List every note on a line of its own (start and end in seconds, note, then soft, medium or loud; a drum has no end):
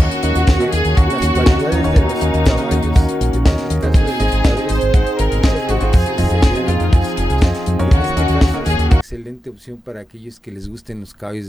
0.00 3.91 D#3 medium
0.00 3.91 A#3 medium
0.00 0.20 C#4 medium
0.00 3.91 C#4 medium
0.00 0.20 F#4 medium
0.00 0.69 F#4 loud
0.00 3.91 F#4 medium
0.00 0.20 A#4 medium
0.00 0.20 C#5 loud
0.11 closed hi-hat medium
0.23 0.32 D#2 medium
0.23 0.57 C#4 medium
0.23 0.57 F#4 medium
0.23 0.57 A#4 medium
0.23 0.57 D#5 loud
0.23 closed hi-hat medium
0.35 0.45 D#2 medium
0.35 closed hi-hat medium
0.47 0.57 D#2 loud
0.47 kick loud
0.47 snare loud
0.47 closed hi-hat medium
0.60 0.76 C#4 medium
0.60 0.76 F#4 medium
0.60 0.76 A#4 medium
0.60 0.76 D#5 medium
0.60 closed hi-hat medium
0.72 0.82 D#2 medium
0.72 0.97 G#4 loud
0.72 closed hi-hat loud
0.85 0.94 D#2 medium
0.85 closed hi-hat medium
0.97 1.07 D#2 loud
0.97 1.44 C#4 medium
0.97 1.72 F#4 loud
0.97 1.44 F#4 medium
0.97 1.44 A#4 medium
0.97 1.44 F#5 medium
0.97 kick loud
0.97 closed hi-hat medium
1.10 closed hi-hat medium
1.22 1.31 D#2 medium
1.22 closed hi-hat loud
1.35 1.44 D#2 medium
1.35 closed hi-hat medium
1.46 1.56 D#2 loud
1.46 1.81 C#4 medium
1.46 1.81 F#4 medium
1.46 1.81 A#4 medium
1.46 1.81 D#5 loud
1.46 kick loud
1.46 snare loud
1.46 closed hi-hat medium
1.59 closed hi-hat medium
1.71 1.81 D#2 medium
1.71 3.70 D#4 loud
1.71 closed hi-hat medium
1.84 1.93 D#2 medium
1.84 2.18 C#4 medium
1.84 2.18 F#4 medium
1.84 2.18 A#4 medium
1.84 2.18 C#5 loud
1.84 closed hi-hat medium
1.96 2.06 D#2 loud
1.96 kick loud
1.96 closed hi-hat medium
2.09 closed hi-hat medium
2.21 2.31 D#2 medium
2.21 2.56 C#4 medium
2.21 2.56 F#4 medium
2.21 2.56 A#4 medium
2.21 2.56 D#5 loud
2.21 closed hi-hat medium
2.34 2.43 D#2 medium
2.34 closed hi-hat medium
2.46 2.56 A#1 loud
2.46 kick loud
2.46 snare loud
2.46 closed hi-hat medium
2.58 2.74 C#4 medium
2.58 2.74 F#4 medium
2.58 2.74 A#4 medium
2.58 2.74 D#5 medium
2.58 closed hi-hat medium
2.71 2.80 D#2 medium
2.71 closed hi-hat loud
2.83 2.93 D#2 medium
2.83 closed hi-hat soft
2.96 3.05 D#2 loud
2.96 3.42 C#4 medium
2.96 3.42 F#4 medium
2.96 3.42 A#4 medium
2.96 3.42 F#5 medium
2.96 kick loud
2.96 closed hi-hat medium
3.09 closed hi-hat medium
3.21 3.30 A#1 medium
3.21 closed hi-hat medium
3.33 3.42 A#1 medium
3.33 closed hi-hat medium
3.45 3.55 D#2 loud
3.45 3.80 C#4 loud
3.45 3.80 F#4 medium
3.45 3.80 A#4 medium
3.45 3.80 D#5 loud
3.45 kick loud
3.45 snare loud
3.45 closed hi-hat medium
3.57 snare soft
3.57 closed hi-hat medium
3.70 3.79 D#2 medium
3.70 closed hi-hat loud
3.82 3.92 D#2 medium
3.82 4.17 C4 medium
3.82 4.17 D#4 medium
3.82 4.17 G#4 medium
3.82 4.17 C5 loud
3.82 closed hi-hat medium
3.94 4.04 G#1 loud
3.94 7.88 C4 medium
3.94 7.88 D#4 medium
3.94 5.91 G#4 medium
3.94 4.65 G#4 loud
3.94 kick loud
3.94 closed hi-hat medium
4.07 closed hi-hat medium
4.20 4.29 G#1 medium
4.20 4.54 C4 medium
4.20 4.54 D#4 medium
4.20 4.54 G#4 medium
4.20 4.54 D#5 loud
4.20 closed hi-hat medium
4.32 4.41 G#1 medium
4.32 closed hi-hat medium
4.44 4.54 G#1 loud
4.44 kick loud
4.44 snare loud
4.44 closed hi-hat medium
4.57 4.72 C4 medium
4.57 4.72 D#4 medium
4.57 4.72 G#4 medium
4.57 4.72 D#5 medium
4.57 closed hi-hat medium
4.69 4.79 G#1 medium
4.69 5.19 C5 loud
4.69 closed hi-hat loud
4.81 4.91 G#1 medium
4.81 closed hi-hat medium
4.94 5.03 G#1 loud
4.94 5.41 C4 medium
4.94 5.41 D#4 medium
4.94 5.41 G#4 medium
4.94 5.41 F#5 medium
4.94 kick loud
4.94 closed hi-hat medium
5.07 closed hi-hat medium
5.19 5.28 G#1 medium
5.19 5.44 A#4 loud
5.19 closed hi-hat medium
5.31 5.40 G#1 medium
5.31 closed hi-hat medium
5.43 5.53 G#1 loud
5.43 5.78 C4 medium
5.43 5.78 D#4 medium
5.43 5.68 G#4 loud
5.43 5.78 G#4 medium
5.43 5.78 D#5 loud
5.43 kick loud
5.43 snare loud
5.43 closed hi-hat medium
5.56 closed hi-hat medium
5.69 5.78 G#1 medium
5.69 5.93 F#4 medium
5.69 closed hi-hat medium
5.81 5.90 G#1 medium
5.81 6.15 C4 medium
5.81 6.15 F4 medium
5.81 6.15 G#4 medium
5.81 6.15 C5 loud
5.81 closed hi-hat medium
5.93 6.03 F2 loud
5.93 7.90 F3 medium
5.93 7.90 G#4 medium
5.93 6.29 G#4 loud
5.93 kick loud
5.93 closed hi-hat medium
6.06 closed hi-hat medium
6.18 6.27 F2 medium
6.18 6.52 C4 medium
6.18 6.52 F4 medium
6.18 6.52 G#4 medium
6.18 6.52 D#5 medium
6.18 closed hi-hat loud
6.30 6.40 F2 medium
6.30 6.65 G#4 loud
6.30 closed hi-hat medium
6.42 6.52 F1 medium
6.42 kick loud
6.42 snare loud
6.42 closed hi-hat medium
6.55 6.71 C4 medium
6.55 6.71 F4 medium
6.55 6.71 G#4 medium
6.55 6.71 D#5 medium
6.55 closed hi-hat medium
6.68 6.77 F2 medium
6.68 6.93 F4 medium
6.68 closed hi-hat medium
6.80 6.89 F2 medium
6.80 closed hi-hat soft
6.93 7.02 F2 loud
6.93 7.39 C4 medium
6.93 7.39 F4 medium
6.93 7.67 G#4 medium
6.93 7.39 G#4 medium
6.93 7.39 G#5 medium
6.93 kick loud
6.93 closed hi-hat medium
7.04 closed hi-hat medium
7.17 7.27 F1 medium
7.17 closed hi-hat medium
7.30 7.39 C2 medium
7.30 closed hi-hat soft
7.41 7.51 F2 loud
7.41 7.76 C4 medium
7.41 7.76 F4 medium
7.41 7.76 G#4 medium
7.41 7.76 D#5 loud
7.41 kick loud
7.41 snare loud
7.41 closed hi-hat medium
7.55 snare soft
7.55 closed hi-hat medium
7.66 7.76 F2 medium
7.66 closed hi-hat medium
7.79 7.89 F2 medium
7.79 8.14 C#4 medium
7.79 8.14 F#4 medium
7.79 8.14 A#4 medium
7.79 8.14 C#5 loud
7.79 closed hi-hat medium
7.91 8.01 D#2 loud
7.91 9.01 D#3 medium
7.91 9.01 A#3 medium
7.91 9.01 C#4 medium
7.91 8.62 F#4 loud
7.91 9.01 F#4 medium
7.91 kick loud
7.91 closed hi-hat medium
8.04 closed hi-hat medium
8.17 8.26 D#2 medium
8.17 8.51 C#4 medium
8.17 8.51 F#4 medium
8.17 8.51 A#4 medium
8.17 8.51 D#5 medium
8.17 closed hi-hat medium
8.28 8.38 D#2 medium
8.28 closed hi-hat medium
8.41 8.50 D#2 loud
8.41 kick loud
8.41 snare loud
8.41 closed hi-hat medium
8.53 8.69 C#4 medium
8.53 8.69 F#4 medium
8.53 8.69 A#4 medium
8.53 8.69 D#5 medium
8.53 closed hi-hat medium
8.66 8.75 D#2 medium
8.66 8.89 G#4 loud
8.66 closed hi-hat medium
8.79 8.88 D#2 medium
8.79 closed hi-hat medium
8.91 9.00 D#2 loud
8.91 9.01 C#4 medium
8.91 9.01 F#4 medium
8.91 9.01 F#4 loud
8.91 9.01 A#4 medium
8.91 9.01 F#5 medium
8.91 kick loud
8.91 closed hi-hat medium